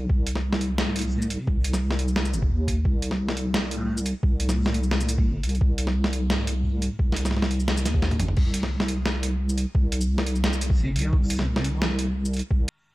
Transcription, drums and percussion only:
0.09 kick
0.27 closed hi-hat
0.35 snare
0.53 snare
0.61 closed hi-hat
0.78 snare
0.96 closed hi-hat
0.99 closed hi-hat
1.01 closed hi-hat
1.22 shaker
1.30 closed hi-hat, shaker
1.47 kick
1.64 closed hi-hat
1.73 snare, shaker
1.91 snare
1.99 closed hi-hat
2.08 shaker
2.16 snare
2.25 shaker
2.33 shaker
2.42 kick
2.68 kick, closed hi-hat
2.85 kick
3.02 closed hi-hat
3.11 snare
3.29 snare
3.37 closed hi-hat
3.54 snare
3.71 closed hi-hat
3.97 shaker
4.06 closed hi-hat, shaker
4.23 kick
4.40 closed hi-hat
4.49 snare, shaker
4.66 snare
4.74 closed hi-hat
4.83 shaker
4.91 snare
5.00 shaker
5.09 closed hi-hat, shaker
5.18 kick
5.43 closed hi-hat
5.49 closed hi-hat
5.55 closed hi-hat
5.61 kick
5.78 closed hi-hat
5.87 snare
6.04 snare
6.13 closed hi-hat
6.30 snare
6.47 closed hi-hat
6.82 closed hi-hat, shaker
6.99 kick
7.12 snare
7.16 closed hi-hat
7.25 snare, shaker
7.31 snare
7.37 snare
7.42 snare
7.51 closed hi-hat
7.60 shaker
7.68 snare
7.77 shaker
7.85 snare, closed hi-hat, shaker
7.94 kick, high tom
8.02 snare
8.11 closed hi-hat, mid tom
8.20 closed hi-hat, mid tom
8.28 mid tom
8.37 kick, crash
8.54 closed hi-hat
8.63 snare
8.80 snare
8.88 closed hi-hat
9.06 snare
9.23 closed hi-hat
9.49 shaker
9.58 closed hi-hat, shaker
9.75 kick
9.92 closed hi-hat
10.01 shaker
10.18 snare
10.26 closed hi-hat
10.35 shaker
10.44 snare
10.53 shaker
10.61 closed hi-hat, shaker
10.70 kick
10.96 closed hi-hat
10.99 closed hi-hat
11.01 closed hi-hat
11.13 kick
11.30 closed hi-hat
11.39 snare
11.56 snare
11.64 closed hi-hat
11.82 snare
11.99 closed hi-hat
12.25 shaker
12.33 closed hi-hat, shaker
12.37 closed hi-hat
12.39 closed hi-hat
12.51 kick

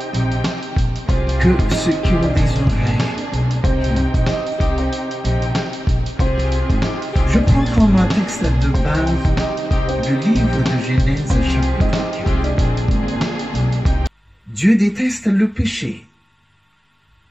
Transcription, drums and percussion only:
0.01 closed hi-hat
0.14 closed hi-hat
0.32 closed hi-hat
0.44 snare, closed hi-hat
0.63 closed hi-hat
0.76 kick, closed hi-hat
0.96 closed hi-hat
1.09 kick, closed hi-hat
1.27 snare, closed hi-hat
1.41 closed hi-hat
1.59 kick, closed hi-hat
1.71 snare, closed hi-hat
1.91 closed hi-hat
2.05 kick, closed hi-hat
2.23 closed hi-hat
2.37 kick, closed hi-hat
2.56 closed hi-hat
2.67 kick, closed hi-hat
2.87 closed hi-hat
3.00 snare, closed hi-hat
3.18 closed hi-hat
3.33 closed hi-hat
3.51 closed hi-hat
3.64 kick, closed hi-hat
3.84 closed hi-hat
3.96 closed hi-hat
4.14 kick, closed hi-hat
4.26 snare, closed hi-hat
4.47 closed hi-hat
4.60 kick, closed hi-hat
4.78 closed hi-hat
4.93 closed hi-hat
5.11 closed hi-hat
5.25 closed hi-hat
5.42 closed hi-hat
5.55 snare, closed hi-hat
5.73 closed hi-hat
5.87 kick, closed hi-hat
6.06 closed hi-hat
6.19 kick, closed hi-hat
6.38 snare, closed hi-hat
6.52 closed hi-hat
6.70 kick, closed hi-hat
6.82 snare, closed hi-hat
7.02 closed hi-hat
7.16 kick, closed hi-hat
7.33 closed hi-hat
7.47 kick, closed hi-hat
7.66 closed hi-hat
7.78 kick, closed hi-hat
7.98 closed hi-hat
8.10 snare, closed hi-hat
8.29 closed hi-hat
8.44 closed hi-hat
8.62 closed hi-hat
8.75 kick, closed hi-hat
8.95 closed hi-hat
9.07 closed hi-hat
9.25 kick, closed hi-hat
9.37 snare, closed hi-hat
9.57 closed hi-hat
9.71 kick, closed hi-hat
9.89 closed hi-hat
10.03 closed hi-hat
10.22 closed hi-hat
10.36 closed hi-hat
10.53 closed hi-hat
10.66 snare, closed hi-hat
10.84 closed hi-hat
10.98 kick, closed hi-hat
11.17 closed hi-hat
11.30 kick, closed hi-hat
11.48 snare, closed hi-hat
11.63 closed hi-hat
11.80 kick, closed hi-hat
11.93 snare, closed hi-hat
12.13 closed hi-hat
12.26 kick, closed hi-hat
12.44 closed hi-hat
12.58 kick, closed hi-hat
12.77 closed hi-hat
12.88 kick, closed hi-hat
13.08 closed hi-hat
13.21 snare, closed hi-hat
13.39 closed hi-hat
13.55 closed hi-hat
13.72 closed hi-hat
13.85 kick, closed hi-hat

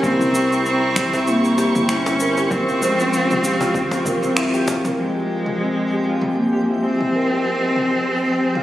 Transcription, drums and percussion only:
0.03 kick, shaker
0.21 mid tom, shaker
0.35 shaker
0.52 shaker
0.66 shaker
0.96 finger snap, kick, cajon slap, mid tom, shaker
1.13 cajon bass, shaker
1.27 shaker
1.44 shaker
1.58 cajon slap, shaker
1.75 cajon slap, mid tom, shaker
1.89 finger snap, shaker
2.06 cajon slap, shaker
2.20 shaker
2.37 cajon slap, shaker
2.51 kick, mid tom, shaker
2.68 shaker
2.82 shaker
3.00 shaker
3.13 shaker
3.30 mid tom, shaker
3.43 cajon slap, shaker
3.61 cajon bass, shaker
3.74 kick, shaker
3.91 cajon slap, shaker
4.05 kick, mid tom, shaker
4.23 cajon slap, shaker
4.37 finger snap, shaker
4.54 shaker
4.67 cajon bass, cajon slap, shaker
4.85 cajon slap, mid tom, shaker
5.46 mid tom
6.21 mid tom
7.01 mid tom
7.76 mid tom
8.55 mid tom

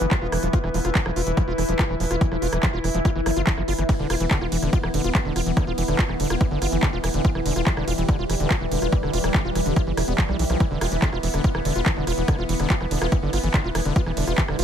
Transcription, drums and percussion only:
0.01 closed hi-hat
0.11 kick, cross-stick, clap, closed hi-hat
0.32 cross-stick, open hi-hat
0.43 closed hi-hat
0.53 kick, closed hi-hat
0.64 cross-stick
0.74 open hi-hat
0.85 cross-stick, closed hi-hat
0.95 kick, clap, closed hi-hat
1.06 cross-stick
1.16 open hi-hat
1.27 closed hi-hat
1.37 kick, cross-stick, closed hi-hat
1.58 cross-stick, open hi-hat
1.69 closed hi-hat
1.79 kick, cross-stick, clap, closed hi-hat
2.00 open hi-hat
2.11 cross-stick, closed hi-hat
2.21 kick, closed hi-hat
2.32 cross-stick
2.42 open hi-hat
2.53 cross-stick, closed hi-hat
2.63 kick, clap, closed hi-hat
2.84 cross-stick, open hi-hat
2.95 closed hi-hat
3.05 kick, cross-stick, closed hi-hat
3.26 cross-stick, open hi-hat
3.37 closed hi-hat
3.47 kick, clap, closed hi-hat
3.58 cross-stick
3.68 open hi-hat
3.79 cross-stick, closed hi-hat
3.89 kick, cross-stick, closed hi-hat, ride
4.10 cross-stick, open hi-hat, ride
4.20 closed hi-hat
4.31 kick, clap, closed hi-hat, ride
4.41 cross-stick
4.52 open hi-hat, ride
4.62 cross-stick, closed hi-hat
4.73 kick, closed hi-hat, ride
4.83 cross-stick
4.94 open hi-hat, ride
5.04 closed hi-hat
5.15 kick, cross-stick, clap, closed hi-hat, ride
5.36 cross-stick, open hi-hat, ride
5.46 closed hi-hat
5.57 kick, cross-stick, closed hi-hat, ride
5.78 open hi-hat, ride
5.88 cross-stick, closed hi-hat
5.99 kick, clap, closed hi-hat, ride
6.09 cross-stick
6.20 open hi-hat, ride
6.30 cross-stick, closed hi-hat
6.41 kick, closed hi-hat, ride
6.62 cross-stick, open hi-hat, ride
6.72 closed hi-hat
6.83 kick, cross-stick, clap, closed hi-hat, ride
7.04 cross-stick, open hi-hat, ride
7.14 closed hi-hat
7.25 kick, closed hi-hat, ride
7.35 cross-stick
7.46 open hi-hat, ride
7.56 cross-stick, closed hi-hat
7.67 kick, clap, closed hi-hat, ride
7.77 cross-stick
7.88 open hi-hat, ride
7.98 closed hi-hat
8.09 kick, cross-stick, closed hi-hat, ride
8.30 cross-stick, open hi-hat, ride
8.40 closed hi-hat
8.51 kick, cross-stick, clap, closed hi-hat, ride
8.72 open hi-hat, ride
8.82 cross-stick, closed hi-hat
8.92 kick, closed hi-hat, ride
9.03 cross-stick
9.13 open hi-hat, ride
9.24 cross-stick, closed hi-hat
9.34 kick, clap, closed hi-hat, ride
9.55 cross-stick, open hi-hat, ride
9.66 closed hi-hat
9.76 kick, cross-stick, closed hi-hat, ride
9.97 cross-stick, open hi-hat, ride
10.08 closed hi-hat
10.18 kick, clap, closed hi-hat, ride
10.29 cross-stick
10.39 open hi-hat, ride
10.50 cross-stick, closed hi-hat
10.60 kick, cross-stick, closed hi-hat, ride
10.81 cross-stick, open hi-hat, ride
10.92 closed hi-hat
11.02 kick, clap, closed hi-hat, ride
11.13 cross-stick
11.23 open hi-hat, ride
11.34 cross-stick, closed hi-hat
11.44 kick, closed hi-hat, ride
11.55 cross-stick
11.65 open hi-hat, ride
11.76 closed hi-hat
11.86 kick, cross-stick, clap, closed hi-hat, ride
12.07 cross-stick, open hi-hat, ride
12.18 closed hi-hat
12.28 kick, cross-stick, closed hi-hat, ride
12.49 open hi-hat, ride
12.60 cross-stick, closed hi-hat
12.70 kick, clap, closed hi-hat, ride
12.81 cross-stick
12.91 open hi-hat, ride
13.02 cross-stick, closed hi-hat
13.12 kick, closed hi-hat, ride
13.33 cross-stick, open hi-hat, ride
13.44 closed hi-hat
13.54 kick, cross-stick, clap, closed hi-hat, ride
13.75 cross-stick, open hi-hat, ride
13.85 closed hi-hat
13.96 kick, closed hi-hat, ride
14.06 cross-stick
14.17 open hi-hat, ride
14.27 cross-stick, closed hi-hat
14.38 kick, clap, closed hi-hat, ride
14.48 cross-stick
14.59 open hi-hat, ride

